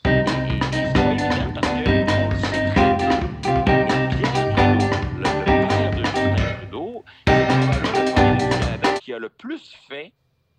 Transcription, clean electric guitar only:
\new Staff \with { instrumentName = "Clean electric guitar" } { \time 4/4 \key c \minor \tempo 4 = 133 <g c' ees'>8 <c' ees'>8 r8 <c' ees'>8 <g b d'>8 <b d'>8 r8 <b d'>8 | <g c' ees'>8 <c' ees'>8 r8 <c' ees'>8 <aes c' f' g'>8 <c' f' g'>8 r8 <c' f' g'>8 | <g c' ees' g'>8 <c' ees' g'>8 r8 <ees' g'>8 <b d' g'>8 <d' g'>8 r8 <d' g'>8 | <g c' ees' g'>8 <c' ees' g'>8 r8 <c' ees' g'>8 r2 |
<g c' ees' g'>8 <c' g'>8 r8 <c' ees' g'>8 <b d' g'>8 <d' g'>8 r8 <d' g'>8 | }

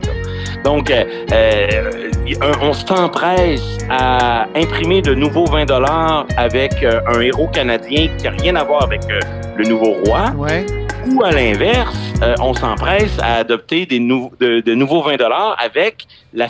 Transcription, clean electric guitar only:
\new Staff \with { instrumentName = "Clean electric guitar" } { \clef bass \time 4/4 \key fis \major \tempo 4 = 72 fis,8 ais8 eis8 cis'8 ais8 eis8 ais8 eis8 | gis,8 b8 fis8 dis'8 b8 fis8 b8 fis8 | fis,8 ais8 eis8 cis'8 ais8 eis8 ais8 eis8 | gis,8 b8 fis8 dis'8 b8 fis8 b8 fis8 | }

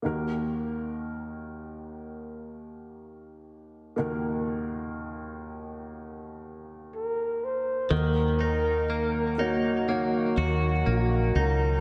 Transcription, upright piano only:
\new Staff \with { instrumentName = "Upright piano" } { \time 4/4 \key ees \minor \tempo 4 = 61 <ees, ees bes ees' ges' bes'>1 | <ees, ees bes ees' ges' bes'>1 | <ees bes ees' ges' bes'>4. <bes ees' ges' des''>8 <bes ees' ges' des''>2 | }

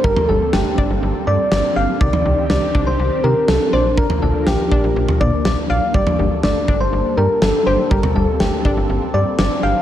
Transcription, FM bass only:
\new Staff \with { instrumentName = "FM bass" } { \clef bass \time 4/4 \key g \minor \tempo 4 = 122 g,,16 r16 g,,16 r16 g,,16 r16 g,,16 g,,16 g,,16 r16 g,16 r16 g,,16 r16 g,,16 r16 | c,16 r16 c,16 r16 c,16 r16 c,16 c,16 c,16 r16 c16 r16 c,16 r16 bes,,8~ | bes,,16 r16 bes,,16 r16 bes,,16 r16 bes,,16 bes,,16 bes,,16 r16 bes,16 r16 bes,,16 r16 bes,,16 r16 | g,,16 r16 g,,16 r16 g,,16 r16 g,,16 g,,16 g,,16 r16 g,16 r16 g,,16 r16 g,,16 r16 |
g,,16 r16 g,,16 r16 g,,16 r16 g,,16 g,,16 g,,16 r16 g,16 r16 g,,16 r16 g,,16 r16 | }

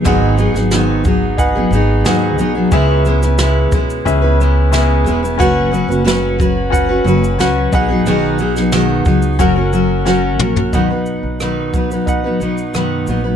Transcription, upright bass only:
\new Staff \with { instrumentName = "Upright bass" } { \clef bass \time 4/4 \key b \major \tempo 4 = 90 gis,,8. gis,,4.~ gis,,16 gis,,8 dis,8 b,,8 | cis,4. b,,8 cis,4. e,,8 | fis,,8. fis,,4.~ fis,,16 fis,,8 cis,8 b,,8 | b,,4. cis,8 fis,,4. ais,,8 |
b,,8. b,,4.~ b,,16 b,,8 fis,8 ais,,8 | }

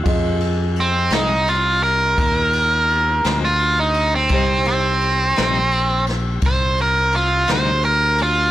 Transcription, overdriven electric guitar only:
\new Staff \with { instrumentName = "Overdriven electric guitar" } { \time 12/8 \key c \minor \tempo 4. = 57 r4 c'8 ees'8 f'8 bes'2~ bes'16 f'8 ees'8 c'16~ | c'8 c'2 r8 c''8 bes'8 f'8 c''8 bes'8 f'8 | }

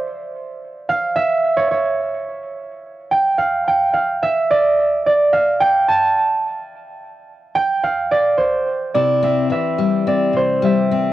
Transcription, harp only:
\new Staff \with { instrumentName = "Harp" } { \time 4/4 \key c \mixolydian \tempo 4 = 108 r4. f''8 e''8. cis''16 cis''8. r16 | r4. g''8 f''8 g''8 f''8 e''8 | d''4 d''8 f''8 g''8 a''4 r8 | r4. g''8 f''8 d''8 c''4 |
d''8 e''8 e''4 d''8 c''8 e''4 | }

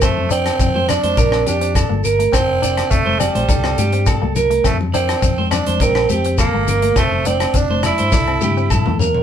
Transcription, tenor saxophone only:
\new Staff \with { instrumentName = "Tenor saxophone" } { \time 4/4 \key f \major \tempo 4 = 104 a8 c'4 d'4 d'4 r8 | c'4 a8 g2 r8 | a8 c'4 d'8 c'4 bes4 | a8 c'8 d'8 e'2 r8 | }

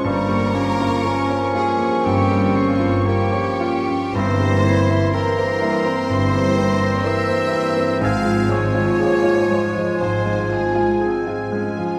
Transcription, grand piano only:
\new Staff \with { instrumentName = "Grand piano" } { \time 4/4 \key f \minor \tempo 4 = 60 g,16 g16 des'16 f'16 bes'16 des''16 f'16 des'16 g,16 g16 des'16 f'16 bes'16 des''16 f'16 des'16 | g,16 g16 c'16 e'16 bes'16 c''16 e'16 c'16 g,16 g16 c'16 e'16 bes'16 c''16 e'16 c'16 | aes,16 f16 aes16 f'16 aes'16 f'16 aes16 f16 aes,16 aes16 f16 f'16 aes'16 f'16 aes16 f16 | }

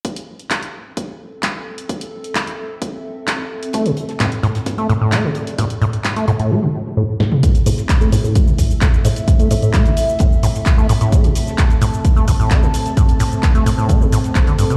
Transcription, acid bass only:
\new Staff \with { instrumentName = "Acid bass" } { \clef bass \time 4/4 \key a \minor \tempo 4 = 130 r1 | r1 | a16 c16 r8 a,16 r16 a,16 r8 a16 a,16 a,16 a16 c16 r8 | a,16 r16 a,16 r8 a16 a,16 a,16 a16 c16 r8 a,16 r16 a,16 r16 |
a,16 r16 a,16 r8 a16 a,16 a,16 a16 c16 r8 a,16 r16 a,16 r16 | r16 a16 a,16 a,16 a16 c16 r8 a,16 r16 a,16 r8 a16 a,16 a,16 | a16 c16 r8 a,16 r16 a,16 r8 a16 a,16 a,16 a16 c16 r8 | a,16 r16 a,16 r8 a16 a,16 a,16 a16 c16 a,16 r16 a,,16 d16 g,16 b,16 | }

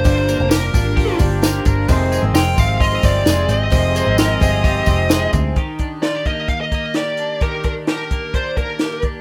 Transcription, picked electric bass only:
\new Staff \with { instrumentName = "Picked electric bass" } { \clef bass \time 4/4 \key ees \major \tempo 4 = 130 g,,8. f,,8. aes,,4 g,,4 g,,8 | f,,8. aes,,16 f,,8 aes,,4 g,,8 f,,8 aes,,8 | f,,8. aes,,8. g,,4 f,,4 d,8 | r1 |
r1 | }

